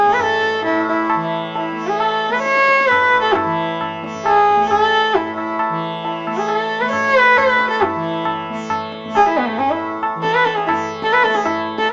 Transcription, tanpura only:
0, 0, Header, 1, 2, 480
1, 0, Start_track
1, 0, Tempo, 449775
1, 1184, Time_signature, 5, 2, 24, 8
1, 6455, Tempo, 441826
1, 12841, End_track
2, 0, Start_track
2, 0, Title_t, "Tanpura"
2, 0, Program_c, 0, 104
2, 0, Note_on_c, 0, 45, 55
2, 0, Note_on_c, 0, 52, 61
2, 0, Note_on_c, 0, 57, 54
2, 39, Note_off_c, 0, 57, 0
2, 39, Note_on_c, 0, 57, 55
2, 634, Note_off_c, 0, 45, 0
2, 638, Note_on_c, 0, 45, 58
2, 1218, Note_off_c, 0, 52, 0
2, 1222, Note_on_c, 0, 52, 61
2, 1834, Note_off_c, 0, 57, 0
2, 1834, Note_on_c, 0, 57, 58
2, 2446, Note_off_c, 0, 57, 0
2, 2446, Note_on_c, 0, 57, 56
2, 3053, Note_off_c, 0, 45, 0
2, 3057, Note_on_c, 0, 45, 53
2, 3666, Note_off_c, 0, 52, 0
2, 3670, Note_on_c, 0, 52, 60
2, 4293, Note_off_c, 0, 57, 0
2, 4293, Note_on_c, 0, 57, 58
2, 4870, Note_off_c, 0, 57, 0
2, 4870, Note_on_c, 0, 57, 55
2, 5486, Note_off_c, 0, 45, 0
2, 5490, Note_on_c, 0, 45, 52
2, 6069, Note_off_c, 0, 52, 0
2, 6073, Note_on_c, 0, 52, 58
2, 6694, Note_off_c, 0, 57, 0
2, 6694, Note_on_c, 0, 57, 55
2, 7293, Note_off_c, 0, 57, 0
2, 7293, Note_on_c, 0, 57, 57
2, 7874, Note_off_c, 0, 45, 0
2, 7878, Note_on_c, 0, 45, 56
2, 8512, Note_off_c, 0, 52, 0
2, 8517, Note_on_c, 0, 52, 58
2, 9115, Note_off_c, 0, 57, 0
2, 9115, Note_on_c, 0, 57, 65
2, 9718, Note_off_c, 0, 57, 0
2, 9718, Note_on_c, 0, 57, 61
2, 10310, Note_off_c, 0, 45, 0
2, 10315, Note_on_c, 0, 45, 58
2, 10905, Note_off_c, 0, 52, 0
2, 10909, Note_on_c, 0, 52, 58
2, 11492, Note_off_c, 0, 57, 0
2, 11492, Note_on_c, 0, 57, 64
2, 12112, Note_off_c, 0, 57, 0
2, 12112, Note_on_c, 0, 57, 62
2, 12720, Note_off_c, 0, 45, 0
2, 12725, Note_on_c, 0, 45, 55
2, 12841, Note_off_c, 0, 45, 0
2, 12841, Note_off_c, 0, 52, 0
2, 12841, Note_off_c, 0, 57, 0
2, 12841, End_track
0, 0, End_of_file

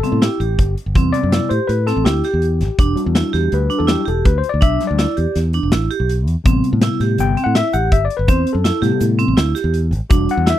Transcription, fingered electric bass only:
0, 0, Header, 1, 2, 480
1, 0, Start_track
1, 0, Tempo, 366300
1, 1251, Time_signature, 5, 2, 24, 8
1, 13873, End_track
2, 0, Start_track
2, 0, Title_t, "Fingered electric bass"
2, 0, Program_c, 0, 33
2, 157, Note_on_c, 0, 45, 75
2, 360, Note_off_c, 0, 45, 0
2, 523, Note_on_c, 0, 33, 80
2, 724, Note_off_c, 0, 33, 0
2, 770, Note_on_c, 0, 31, 91
2, 968, Note_off_c, 0, 31, 0
2, 1129, Note_on_c, 0, 31, 73
2, 1229, Note_off_c, 0, 31, 0
2, 1250, Note_on_c, 0, 40, 90
2, 1449, Note_off_c, 0, 40, 0
2, 1616, Note_on_c, 0, 42, 87
2, 1813, Note_off_c, 0, 42, 0
2, 1975, Note_on_c, 0, 45, 76
2, 2073, Note_off_c, 0, 45, 0
2, 2213, Note_on_c, 0, 45, 80
2, 2511, Note_off_c, 0, 45, 0
2, 2574, Note_on_c, 0, 33, 73
2, 2673, Note_off_c, 0, 33, 0
2, 2699, Note_on_c, 0, 38, 79
2, 2895, Note_off_c, 0, 38, 0
2, 3060, Note_on_c, 0, 40, 72
2, 3417, Note_on_c, 0, 33, 86
2, 3437, Note_off_c, 0, 40, 0
2, 3516, Note_off_c, 0, 33, 0
2, 3651, Note_on_c, 0, 28, 88
2, 3852, Note_off_c, 0, 28, 0
2, 4014, Note_on_c, 0, 40, 89
2, 4214, Note_off_c, 0, 40, 0
2, 4373, Note_on_c, 0, 40, 77
2, 4573, Note_off_c, 0, 40, 0
2, 4620, Note_on_c, 0, 38, 84
2, 4817, Note_off_c, 0, 38, 0
2, 4976, Note_on_c, 0, 40, 75
2, 5175, Note_off_c, 0, 40, 0
2, 5339, Note_on_c, 0, 28, 74
2, 5537, Note_off_c, 0, 28, 0
2, 5578, Note_on_c, 0, 38, 88
2, 5777, Note_off_c, 0, 38, 0
2, 5946, Note_on_c, 0, 38, 76
2, 6042, Note_off_c, 0, 38, 0
2, 6053, Note_on_c, 0, 35, 88
2, 6254, Note_off_c, 0, 35, 0
2, 6429, Note_on_c, 0, 38, 84
2, 6623, Note_off_c, 0, 38, 0
2, 6785, Note_on_c, 0, 40, 79
2, 6881, Note_off_c, 0, 40, 0
2, 7019, Note_on_c, 0, 40, 84
2, 7316, Note_off_c, 0, 40, 0
2, 7378, Note_on_c, 0, 28, 71
2, 7477, Note_off_c, 0, 28, 0
2, 7495, Note_on_c, 0, 33, 85
2, 7695, Note_off_c, 0, 33, 0
2, 7860, Note_on_c, 0, 35, 75
2, 8219, Note_off_c, 0, 35, 0
2, 8219, Note_on_c, 0, 40, 77
2, 8318, Note_off_c, 0, 40, 0
2, 8461, Note_on_c, 0, 33, 80
2, 8658, Note_off_c, 0, 33, 0
2, 8815, Note_on_c, 0, 45, 91
2, 9014, Note_off_c, 0, 45, 0
2, 9173, Note_on_c, 0, 45, 80
2, 9373, Note_off_c, 0, 45, 0
2, 9419, Note_on_c, 0, 31, 82
2, 9617, Note_off_c, 0, 31, 0
2, 9777, Note_on_c, 0, 45, 76
2, 9975, Note_off_c, 0, 45, 0
2, 10142, Note_on_c, 0, 33, 77
2, 10338, Note_off_c, 0, 33, 0
2, 10376, Note_on_c, 0, 31, 83
2, 10574, Note_off_c, 0, 31, 0
2, 10732, Note_on_c, 0, 31, 80
2, 10833, Note_off_c, 0, 31, 0
2, 10852, Note_on_c, 0, 40, 88
2, 11051, Note_off_c, 0, 40, 0
2, 11198, Note_on_c, 0, 42, 86
2, 11403, Note_off_c, 0, 42, 0
2, 11561, Note_on_c, 0, 45, 79
2, 11665, Note_off_c, 0, 45, 0
2, 11803, Note_on_c, 0, 45, 83
2, 12104, Note_off_c, 0, 45, 0
2, 12161, Note_on_c, 0, 33, 81
2, 12265, Note_off_c, 0, 33, 0
2, 12277, Note_on_c, 0, 38, 90
2, 12481, Note_off_c, 0, 38, 0
2, 12632, Note_on_c, 0, 40, 83
2, 12987, Note_on_c, 0, 33, 83
2, 13007, Note_off_c, 0, 40, 0
2, 13095, Note_off_c, 0, 33, 0
2, 13244, Note_on_c, 0, 28, 93
2, 13444, Note_off_c, 0, 28, 0
2, 13593, Note_on_c, 0, 40, 94
2, 13797, Note_off_c, 0, 40, 0
2, 13873, End_track
0, 0, End_of_file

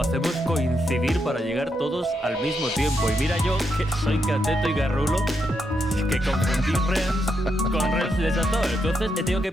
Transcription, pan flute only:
0, 0, Header, 1, 2, 480
1, 0, Start_track
1, 0, Tempo, 419580
1, 1244, Time_signature, 4, 2, 24, 8
1, 10821, End_track
2, 0, Start_track
2, 0, Title_t, "Pan flute"
2, 0, Program_c, 0, 75
2, 3399, Note_on_c, 0, 76, 86
2, 3629, Note_off_c, 0, 76, 0
2, 5077, Note_on_c, 0, 75, 110
2, 5531, Note_off_c, 0, 75, 0
2, 5559, Note_on_c, 0, 71, 81
2, 5789, Note_off_c, 0, 71, 0
2, 5799, Note_on_c, 0, 75, 82
2, 6252, Note_off_c, 0, 75, 0
2, 6284, Note_on_c, 0, 73, 87
2, 6735, Note_off_c, 0, 73, 0
2, 6759, Note_on_c, 0, 71, 91
2, 6989, Note_off_c, 0, 71, 0
2, 7238, Note_on_c, 0, 76, 84
2, 7469, Note_off_c, 0, 76, 0
2, 8921, Note_on_c, 0, 75, 108
2, 9373, Note_off_c, 0, 75, 0
2, 9404, Note_on_c, 0, 73, 93
2, 9632, Note_off_c, 0, 73, 0
2, 9647, Note_on_c, 0, 75, 85
2, 10096, Note_off_c, 0, 75, 0
2, 10125, Note_on_c, 0, 73, 80
2, 10352, Note_off_c, 0, 73, 0
2, 10821, End_track
0, 0, End_of_file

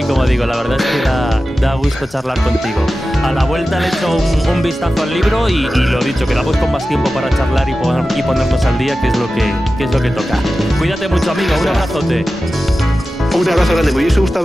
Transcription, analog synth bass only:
0, 0, Header, 1, 2, 480
1, 0, Start_track
1, 0, Tempo, 521739
1, 252, Time_signature, 4, 2, 24, 8
1, 13208, End_track
2, 0, Start_track
2, 0, Title_t, "Analog synth bass"
2, 0, Program_c, 0, 38
2, 8, Note_on_c, 0, 30, 103
2, 115, Note_off_c, 0, 30, 0
2, 147, Note_on_c, 0, 28, 91
2, 230, Note_off_c, 0, 28, 0
2, 250, Note_on_c, 0, 33, 104
2, 440, Note_off_c, 0, 33, 0
2, 626, Note_on_c, 0, 33, 94
2, 709, Note_off_c, 0, 33, 0
2, 968, Note_on_c, 0, 33, 91
2, 1265, Note_off_c, 0, 33, 0
2, 1450, Note_on_c, 0, 35, 86
2, 1640, Note_off_c, 0, 35, 0
2, 2170, Note_on_c, 0, 38, 106
2, 2360, Note_off_c, 0, 38, 0
2, 2544, Note_on_c, 0, 38, 100
2, 2628, Note_off_c, 0, 38, 0
2, 2890, Note_on_c, 0, 38, 112
2, 3186, Note_off_c, 0, 38, 0
2, 3372, Note_on_c, 0, 40, 97
2, 3562, Note_off_c, 0, 40, 0
2, 3745, Note_on_c, 0, 40, 101
2, 3829, Note_off_c, 0, 40, 0
2, 3851, Note_on_c, 0, 30, 112
2, 3957, Note_off_c, 0, 30, 0
2, 3989, Note_on_c, 0, 28, 91
2, 4071, Note_off_c, 0, 28, 0
2, 4092, Note_on_c, 0, 33, 99
2, 4281, Note_off_c, 0, 33, 0
2, 4465, Note_on_c, 0, 33, 107
2, 4548, Note_off_c, 0, 33, 0
2, 4810, Note_on_c, 0, 33, 96
2, 5106, Note_off_c, 0, 33, 0
2, 5293, Note_on_c, 0, 35, 102
2, 5482, Note_off_c, 0, 35, 0
2, 5667, Note_on_c, 0, 35, 108
2, 5750, Note_off_c, 0, 35, 0
2, 5774, Note_on_c, 0, 32, 100
2, 5879, Note_off_c, 0, 32, 0
2, 5906, Note_on_c, 0, 33, 97
2, 5989, Note_off_c, 0, 33, 0
2, 6011, Note_on_c, 0, 38, 111
2, 6201, Note_off_c, 0, 38, 0
2, 6388, Note_on_c, 0, 38, 106
2, 6470, Note_off_c, 0, 38, 0
2, 6730, Note_on_c, 0, 38, 102
2, 7026, Note_off_c, 0, 38, 0
2, 7211, Note_on_c, 0, 40, 103
2, 7401, Note_off_c, 0, 40, 0
2, 7585, Note_on_c, 0, 40, 109
2, 7669, Note_off_c, 0, 40, 0
2, 7692, Note_on_c, 0, 30, 95
2, 7798, Note_off_c, 0, 30, 0
2, 7830, Note_on_c, 0, 28, 101
2, 7912, Note_off_c, 0, 28, 0
2, 7933, Note_on_c, 0, 33, 122
2, 8122, Note_off_c, 0, 33, 0
2, 8303, Note_on_c, 0, 33, 107
2, 8387, Note_off_c, 0, 33, 0
2, 8648, Note_on_c, 0, 33, 99
2, 8945, Note_off_c, 0, 33, 0
2, 9130, Note_on_c, 0, 35, 99
2, 9320, Note_off_c, 0, 35, 0
2, 9504, Note_on_c, 0, 35, 105
2, 9588, Note_off_c, 0, 35, 0
2, 9610, Note_on_c, 0, 32, 95
2, 9716, Note_off_c, 0, 32, 0
2, 9745, Note_on_c, 0, 33, 95
2, 9829, Note_off_c, 0, 33, 0
2, 9849, Note_on_c, 0, 38, 105
2, 10039, Note_off_c, 0, 38, 0
2, 10223, Note_on_c, 0, 38, 99
2, 10308, Note_off_c, 0, 38, 0
2, 10566, Note_on_c, 0, 38, 95
2, 10863, Note_off_c, 0, 38, 0
2, 11052, Note_on_c, 0, 40, 101
2, 11241, Note_off_c, 0, 40, 0
2, 11425, Note_on_c, 0, 40, 95
2, 11509, Note_off_c, 0, 40, 0
2, 11530, Note_on_c, 0, 30, 112
2, 11637, Note_off_c, 0, 30, 0
2, 11668, Note_on_c, 0, 28, 94
2, 11751, Note_off_c, 0, 28, 0
2, 11773, Note_on_c, 0, 33, 120
2, 11962, Note_off_c, 0, 33, 0
2, 12145, Note_on_c, 0, 33, 102
2, 12229, Note_off_c, 0, 33, 0
2, 12489, Note_on_c, 0, 33, 98
2, 12786, Note_off_c, 0, 33, 0
2, 12972, Note_on_c, 0, 35, 105
2, 13161, Note_off_c, 0, 35, 0
2, 13208, End_track
0, 0, End_of_file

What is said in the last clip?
y como digo, la verdad es que da, da gusto charlar contigo. A la vuelta le echo un, un vistazo al libro y, y lo dicho, quedamos con más tiempo para charlar y, poner, y ponernos al día, que es lo que, que es lo que toca. Cuídate mucho, amigo. Un abrazote. Un abrazo grande. Me hubiese gustado